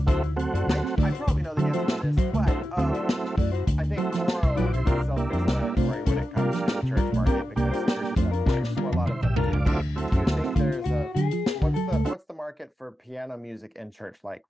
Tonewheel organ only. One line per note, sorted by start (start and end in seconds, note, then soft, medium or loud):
0.06 0.22 F#3 medium
0.06 0.23 A3 medium
0.06 0.23 C4 medium
0.06 0.23 E4 medium
0.36 0.95 F#3 medium
0.36 0.95 A3 medium
0.36 0.95 C4 medium
0.36 0.96 F#4 medium
1.57 2.02 F#3 medium
1.57 2.01 A3 medium
1.57 2.02 C4 medium
1.57 2.02 E4 medium
2.47 2.62 F#3 medium
2.47 2.62 A3 medium
2.47 2.62 C4 medium
2.47 2.62 E4 medium
2.77 3.35 F#3 medium
2.77 3.36 A3 medium
2.77 3.36 C4 medium
2.77 3.36 E4 medium
3.97 4.42 F#3 medium
3.97 4.41 A3 medium
3.97 4.42 C4 medium
3.97 4.27 E4 medium
4.43 4.56 E4 medium
4.43 4.56 C5 medium
4.57 4.72 F#4 medium
4.57 4.72 D5 medium
4.73 5.02 E4 medium
4.73 5.01 C5 medium
4.86 5.02 G3 medium
4.86 5.02 A#3 medium
4.86 5.02 D4 medium
4.86 5.02 F4 medium
5.17 5.75 G3 medium
5.17 5.75 A#3 medium
5.17 5.75 D4 medium
5.17 5.75 E4 medium
6.37 6.81 G3 medium
6.37 6.81 A#3 medium
6.37 6.81 D4 medium
6.37 6.81 F4 medium
7.26 7.42 G3 medium
7.26 7.42 A#3 medium
7.26 7.42 D4 medium
7.26 7.42 G4 medium
7.56 8.15 G3 medium
7.56 8.15 A#3 medium
7.56 8.15 D4 medium
7.56 8.15 G4 medium
9.06 9.22 E4 soft
9.06 9.21 C5 medium
9.22 9.36 G4 medium
9.22 9.36 E5 medium
9.37 9.52 A4 medium
9.37 9.52 F5 medium
9.52 9.81 F4 medium
9.52 9.81 D5 medium
9.65 9.81 F#3 medium
9.65 9.81 A3 medium
9.65 9.81 C4 medium
9.65 9.81 E4 medium
9.96 10.54 F#3 medium
9.96 10.54 A3 medium
9.96 10.54 C4 medium
9.96 10.54 E4 medium
12.05 12.13 F#3 medium
12.05 12.13 A3 medium
12.05 12.13 C4 medium
12.05 12.13 E4 medium